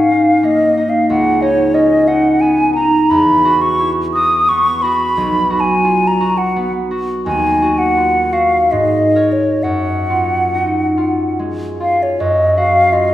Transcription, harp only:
Already playing: G#2 G#3 C#4
0.11 D#4
0.43 A#3
0.77 D#4
1.10 C#2
1.42 D#4
1.74 C#4
2.08 D#4
2.42 B3
2.76 D#4
3.11 E2
3.45 F#4
3.79 E4
4.15 F#4
4.50 B3
4.84 F#4
5.17 B1
5.50 F#4
5.84 F4
6.20 F#4
6.56 B3
6.91 F#4
7.26 D#2
7.62 F#4
7.97 F4
8.32 F#4
8.72 G#2
9.15 A#4 C#5
9.64 F#2
10.10 F4
10.55 D#4
10.97 F4
11.39 G#3
11.80 F4
12.20 F#2
12.58 F#4
12.92 F4

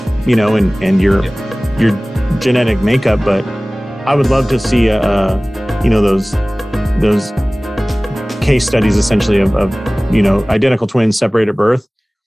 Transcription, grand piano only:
Already playing: A#2 G#3 C#4 D#4 C5
0.47 A#2 G#3 C#4 D#4 C#5
1.10 A#2 G#3 C#4 D#4 C5
1.36 A#2 G#3 C#4 D#4 D#5
1.77 A#2 G#3 C#4 D#4 C5
2.15 A#2 G#3 C#4 D#4 C5
2.55 A#2 G#3 C#4 D#4 C5
3.19 A#2 G#3 C#4 D#4 G4
3.45 A#2 G#3 C#4 D#4 C5
3.72 C#5 G5
3.87 C5 F5
3.99 A#4 D#5
4.13 G4 C5
4.23 G#3 D#4 F4 C5
4.64 G#3 D#4 F4 C5
5.02 G#3 D#4 F4 C5
5.54 G#3 D#4 F4 C5
5.68 G#3 D#4 F4 C5
6.32 G#3 D#4 F4 C5
6.73 G#3 D#4 F4 D#5
7.10 G#3 D#4 F4 C5
7.62 G#3 D#4 F4 C5
7.77 G#3 D#4 F4 G#4
8.15 A#2 G#3 C#4 D#4 C5
8.82 A#2 G#3 C#4 D#4 A#4
9.19 A#2 G#3 C4 D#4 C5
9.27 C#4
9.71 A#2 G#3 C#4 D#4 C5
9.86 A#2 G#3 C4 D#4 G4
9.93 C#4
10.49 A#2 G#3 C#4

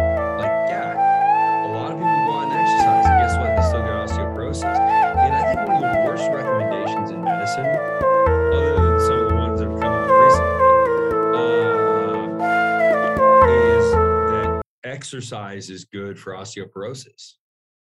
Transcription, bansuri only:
Already playing: E5
0.17 D5
0.43 E5
0.70 F5
0.96 G5
1.21 A5
2.02 A5
2.28 A#5
2.54 A5
2.80 G5
3.06 F5
3.45 E5
3.59 D5
4.63 F5
4.75 G5
4.90 A5
5.03 F5
5.16 G5
5.29 A5
5.43 E5
5.55 F5
5.67 G5
5.81 F5
5.94 E5
6.07 D5
6.20 E5
6.33 D5
6.47 C5
6.60 E5
6.71 D5
6.86 A5
7.25 G5
7.30 F5
7.64 E5
7.77 D5
8.02 C5
8.27 A#4
8.79 A4
9.83 D5
10.09 C5
10.34 D5
10.59 C5
10.86 A#4
11.11 A4
11.37 A#4
11.63 A#4
11.74 A4
12.40 F5
12.80 E5
12.93 D5
13.18 C5
13.44 A#4
13.96 A4

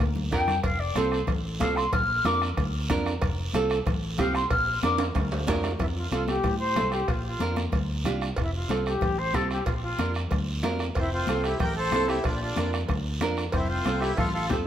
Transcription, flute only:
0.32 G5
0.64 F5
0.80 D5
0.96 C5
1.60 F5
1.76 C6
1.93 F6
2.26 D6
4.19 F5
4.35 C6
4.50 F6
4.83 D6
5.79 E4
5.96 F4
6.12 F4
6.28 G4
6.59 C5
6.93 G4
7.10 F4
7.26 F4
8.39 E4
8.55 F4
8.86 G4
9.19 C5
9.35 A4
9.52 G4
9.66 F4
9.82 F4
10.98 E4
11.13 F4
11.45 G4
11.61 A#4
11.77 C5
12.08 G4
12.26 F4
12.41 F4
13.53 E4
13.68 F4
14.01 G4
14.16 A4
14.32 A4
14.49 G4

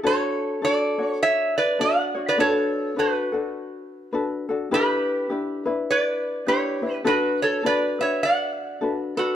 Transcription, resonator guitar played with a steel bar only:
0.07 A4 C#5
0.65 A4 D5
1.07 C#5
1.22 C#5 E5
1.58 B4 D5
1.81 D5 F#5
2.28 B4 D5
2.40 A4 C#5
2.99 F#4 B4
4.74 G4 B4
5.91 B4 D5
6.48 G4 C#5
6.94 B4
7.07 F#4 B4
7.42 A4 C#5
7.66 B4 D5
8.01 C#5 E5
8.23 D5 F#5
9.17 F#4 A4

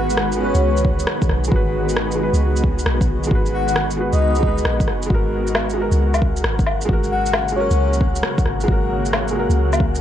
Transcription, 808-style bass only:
Already playing: G#1
0.54 C#2
1.29 B1
1.51 G#1
2.33 C#2
2.86 B1
3.31 G#1
4.13 C#2
4.65 A#1
4.87 F#1
5.10 G#1
5.92 C#2
6.44 G#1
6.89 G#1
7.71 C#2
8.45 G#1
8.68 G#1
9.50 C#2

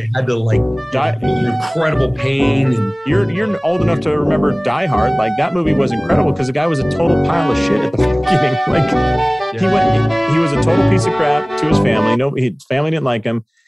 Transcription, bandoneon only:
0.77 D5
1.01 F#5
1.23 F#5
1.71 E5
1.95 D5
2.18 C#5
2.41 B4
2.65 A4
3.11 B4
3.35 C#5
3.41 B4
3.48 C#5
4.50 D5
4.74 F#5
4.97 F#5
5.44 E5
5.66 D5
5.79 E5
5.91 G5
6.14 F#5
6.38 F#5
6.60 D5
6.95 E5
7.07 F#5
7.32 A#4 C#5
7.78 A#4 C#5
8.01 B4 D5
8.25 D5 F#5
8.73 E5 G5
8.95 D5 F#5
9.17 F#5 A5
9.40 D5 G5
9.63 C#5 F#5
10.10 C#5 E5
10.56 B4 D5
10.68 A4 C#5
11.03 F#4 A4
11.49 F#4 A4
11.71 G4 B4
11.94 B4 D5

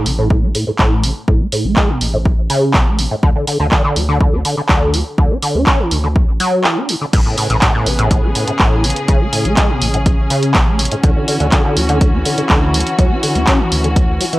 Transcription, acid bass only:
0.06 C#3
0.18 A2
0.30 A2
0.43 A3
0.55 A2
0.67 A2
0.79 A2
1.04 C#3
1.28 A2
1.40 A3
1.52 A2
1.65 A3
1.77 G#3
1.89 B2
2.01 A2
2.13 A2
2.50 C#3
2.74 B2
2.87 A3
2.99 A2
3.11 A2
3.23 D3
3.35 D3
3.47 D3
3.60 D3
3.72 D3
3.84 D3
3.96 F#3
4.09 D3
4.21 D3
4.33 D4
4.45 D3
4.57 D3
4.69 D3
4.94 F#3
5.18 D3
5.30 D4
5.42 D3
5.55 D4
5.67 C#4
5.79 E3
5.91 D3
6.04 D3
6.40 F#3
6.64 E3
6.77 D4
6.89 D3
7.01 D3
7.13 A2
7.26 A2
7.38 A2
7.50 A2
7.62 A2
7.74 A2
7.86 C#3
7.99 A2
8.11 A2
8.23 A3
8.35 A2
8.48 A2
8.60 A2
8.84 C#3
9.08 C#3
9.21 A3
9.33 A2
9.45 A3
9.57 G#3
9.70 B2
9.82 A2
9.94 A2
10.30 C#3
10.55 B2
10.67 A3
10.79 A2
10.91 A2
11.04 D3
11.16 D3
11.28 D3
11.40 D3
11.52 D3
11.65 D3
11.77 F#3
11.89 D3
12.01 D3
12.13 D4
12.25 D3
12.38 D3
12.50 D3
12.74 F#3
12.99 F#3
13.11 D4
13.23 D3
13.35 D4
13.47 C#4
13.60 E3
13.72 D3
13.84 D3
14.21 F#3
14.33 E3

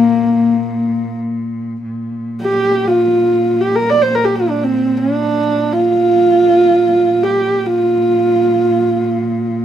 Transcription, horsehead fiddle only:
Already playing: A#3
2.42 G4
2.87 F4
3.61 G4
3.76 A#4
3.90 D5
4.02 C5
4.15 A#4
4.25 G4
4.36 F4
4.50 D4
4.63 C4
4.97 D4
5.73 F4
7.23 G4
7.66 F4

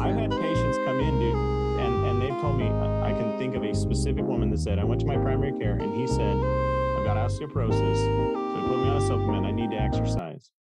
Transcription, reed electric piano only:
0.04 G#3 C4 D#4 G4
1.00 G#3 C4 D#4 A#4
2.59 G#3 C4 D#4 G#4
3.08 G#3 C4 D#4 G4
3.55 G3 C4 D#4 G4
3.62 G#3
4.18 G#3 C4 D#4 F4
4.82 A#3 C#4 F4 G4
5.14 A#3 C4 D#4 G4
6.09 A#3 C4 D#4 G#4
7.68 A#3 C4 D#4 G4
8.18 A#3 C4 D#4 G4
8.64 A#3 C4 D#4 F4
9.28 A#3 C4 D#4 A#4 A#5
9.61 G5
9.78 G5
9.92 A#3 C4 D#4 A#4 D#5

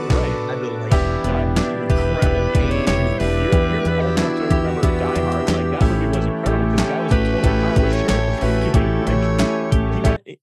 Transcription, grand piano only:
Already playing: B3 D4 F#4 A4
0.10 B3 D4 F#4 A4
0.91 B3 D4 E4 G4
1.24 B3 D4 E4 G4
1.56 B3 D4 E4 G4
1.88 B3 D4 E4 G4
2.21 B3 D4 E4 G4
2.54 B3 D4 E4 G4
2.86 B3 D4 E4 G4
3.20 B3 D4 E4 G4
3.52 B3 D4 E4 G4
3.85 B3 D4 E4 G4
4.17 B3 D4 E4 F#4
4.50 B3 D4 E4 G4
4.82 B3 D4 E4 F#4
5.15 B3 D4 E4 G4
5.48 B3 D4 E4 G4
5.80 A3 C#4 E4 G4
6.46 A3 C#4 E4 G4
6.78 A3 C#4 E4 G4
7.11 A3 C#4 E4 F#4
7.44 A3 C#4 E4 G4
7.76 A3 C#4 E4 G4
8.09 A3 C#4 E4 A4
8.41 A3 C#4 E4 F#4
8.73 A3 C#4 E4 G4
9.07 A3 C#4 E4 G4
9.39 A3 C#4 E4 G4
9.71 A3 C#4 E4 G4
10.04 A3 C#4 E4 G4

